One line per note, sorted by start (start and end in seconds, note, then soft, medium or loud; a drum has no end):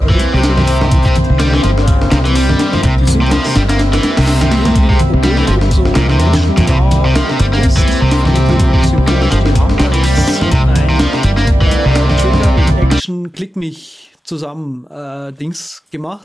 0.00 0.14 G1 medium
0.00 13.01 A#3 medium
0.00 13.01 C4 medium
0.00 13.01 E4 medium
0.00 13.01 G4 medium
0.00 2.82 C5 medium
0.09 0.32 E3 loud
0.09 kick medium
0.19 closed hi-hat medium
0.19 high conga medium
0.34 1.21 C2 medium
0.34 0.56 C3 loud
0.44 snare loud
0.44 closed hi-hat medium
0.58 1.04 C3 medium
0.58 snare soft
0.58 low conga medium
0.68 closed hi-hat medium
0.81 snare soft
0.81 high conga medium
0.81 low conga medium
0.91 kick loud
0.91 closed hi-hat medium
1.05 1.15 C3 loud
1.05 kick medium
1.16 closed hi-hat medium
1.16 low conga medium
1.30 1.58 C2 loud
1.40 1.52 G3 medium
1.40 snare loud
1.40 closed hi-hat medium
1.40 high conga medium
1.53 1.63 E3 loud
1.53 snare soft
1.64 2.06 G1 medium
1.64 1.69 F3 medium
1.64 snare soft
1.64 closed hi-hat medium
1.78 snare medium
1.88 kick loud
1.88 closed hi-hat medium
2.02 snare soft
2.12 2.54 C2 loud
2.12 2.17 C3 medium
2.12 snare loud
2.12 closed hi-hat medium
2.12 high conga medium
2.25 2.35 E3 medium
2.25 closed hi-hat soft
2.35 2.72 G3 medium
2.35 open hi-hat medium
2.49 snare medium
2.49 low conga medium
2.59 snare loud
2.59 closed hi-hat medium
2.73 2.80 F3 medium
2.73 snare soft
2.73 high conga medium
2.73 low conga medium
2.83 3.37 C2 loud
2.83 2.93 C3 medium
2.83 6.66 E5 medium
2.83 kick loud
2.83 closed hi-hat medium
3.07 closed hi-hat medium
3.07 low conga medium
3.21 3.30 C3 loud
3.31 3.45 F3 medium
3.31 snare loud
3.31 closed hi-hat medium
3.31 high conga medium
3.45 3.55 C3 medium
3.45 snare soft
3.55 3.98 G1 medium
3.55 3.61 G3 medium
3.55 snare loud
3.55 closed hi-hat medium
3.69 3.79 A#3 loud
3.69 snare loud
3.69 closed hi-hat medium
3.79 snare loud
3.79 closed hi-hat medium
3.93 4.16 E3 medium
3.93 snare loud
3.93 closed hi-hat medium
4.03 snare loud
4.03 closed hi-hat medium
4.03 high conga medium
4.17 5.05 C2 medium
4.17 4.40 C3 loud
4.17 snare loud
4.17 closed hi-hat medium
4.27 snare loud
4.27 closed hi-hat medium
4.41 4.88 C3 medium
4.41 snare loud
4.41 closed hi-hat medium
4.41 low conga medium
4.51 snare loud
4.51 closed hi-hat medium
4.65 snare loud
4.65 closed hi-hat medium
4.65 high conga medium
4.65 low conga medium
4.75 kick loud
4.75 closed hi-hat medium
4.89 4.99 C3 loud
4.89 kick medium
4.99 closed hi-hat medium
4.99 low conga medium
5.14 5.41 C2 loud
5.23 5.36 G3 medium
5.23 snare loud
5.23 closed hi-hat medium
5.23 high conga medium
5.37 5.47 E3 loud
5.37 snare soft
5.47 5.90 G1 medium
5.47 5.53 F3 medium
5.47 snare soft
5.47 closed hi-hat medium
5.61 snare medium
5.71 kick loud
5.71 closed hi-hat medium
5.85 snare soft
5.95 6.20 C2 loud
5.95 6.08 A#2 medium
5.95 snare loud
5.95 closed hi-hat medium
5.95 high conga medium
6.09 6.18 C3 medium
6.09 snare soft
6.19 6.49 E2 medium
6.19 6.32 C3 medium
6.19 snare soft
6.19 closed hi-hat medium
6.33 snare loud
6.33 closed hi-hat medium
6.33 low conga medium
6.44 snare soft
6.57 6.64 E2 medium
6.57 6.66 A#2 loud
6.57 snare soft
6.57 closed hi-hat medium
6.57 high conga medium
6.57 low conga medium
6.67 7.21 C2 medium
6.67 6.77 C3 medium
6.67 10.51 C5 medium
6.67 kick loud
6.67 closed hi-hat medium
6.91 closed hi-hat medium
6.91 low conga medium
7.05 7.14 C3 loud
7.15 7.29 F3 medium
7.15 snare loud
7.15 closed hi-hat medium
7.15 high conga medium
7.29 7.38 C3 medium
7.29 snare soft
7.39 7.82 G1 loud
7.39 7.45 G3 medium
7.39 closed hi-hat medium
7.53 7.63 A#3 loud
7.53 snare soft
7.63 kick loud
7.63 closed hi-hat medium
7.77 8.00 E3 loud
7.77 kick medium
7.88 closed hi-hat medium
7.88 high conga medium
8.01 8.89 C2 medium
8.01 8.24 C3 loud
8.11 snare loud
8.11 closed hi-hat medium
8.25 8.72 C3 medium
8.25 snare soft
8.25 low conga medium
8.36 closed hi-hat medium
8.49 snare soft
8.49 high conga medium
8.49 low conga medium
8.59 kick loud
8.59 closed hi-hat medium
8.73 8.83 C3 loud
8.73 kick medium
8.83 closed hi-hat medium
8.83 low conga medium
8.98 9.26 C2 loud
9.07 9.20 G3 medium
9.07 snare loud
9.07 closed hi-hat medium
9.07 high conga medium
9.21 9.31 E3 loud
9.21 snare soft
9.31 9.74 G1 loud
9.31 9.37 F3 medium
9.31 snare soft
9.31 closed hi-hat medium
9.46 snare medium
9.55 kick loud
9.55 closed hi-hat medium
9.70 snare soft
9.79 10.22 C2 loud
9.79 9.85 C3 medium
9.79 snare loud
9.79 closed hi-hat medium
9.79 high conga medium
9.93 10.03 E3 medium
9.93 closed hi-hat soft
10.03 10.40 G3 medium
10.03 open hi-hat medium
10.17 snare medium
10.17 low conga medium
10.28 snare loud
10.28 closed hi-hat medium
10.41 10.48 F3 medium
10.41 snare soft
10.41 high conga loud
10.41 low conga medium
10.51 11.05 C2 medium
10.51 10.61 C3 medium
10.51 13.01 D5 medium
10.51 kick loud
10.51 closed hi-hat medium
10.76 closed hi-hat medium
10.76 low conga medium
10.89 10.99 C3 loud
10.99 11.13 F3 medium
10.99 snare loud
10.99 closed hi-hat medium
10.99 high conga medium
11.13 11.23 C3 medium
11.13 snare soft
11.23 11.66 G1 medium
11.23 11.29 G3 loud
11.23 closed hi-hat medium
11.37 11.47 A#3 loud
11.37 snare soft
11.47 kick loud
11.47 closed hi-hat medium
11.61 11.84 E3 loud
11.61 kick loud
11.71 closed hi-hat medium
11.71 high conga medium
11.85 12.73 C2 medium
11.85 12.08 C3 loud
11.95 snare loud
11.95 closed hi-hat medium
12.09 12.56 C3 medium
12.09 snare soft
12.09 low conga medium
12.19 closed hi-hat medium
12.33 snare soft
12.33 high conga medium
12.33 low conga medium
12.43 kick loud
12.43 closed hi-hat medium
12.57 12.67 C3 loud
12.57 kick medium
12.67 closed hi-hat medium
12.67 low conga medium
12.82 13.01 C2 loud
12.91 13.01 G3 medium
12.91 snare loud
12.91 closed hi-hat medium
12.91 high conga loud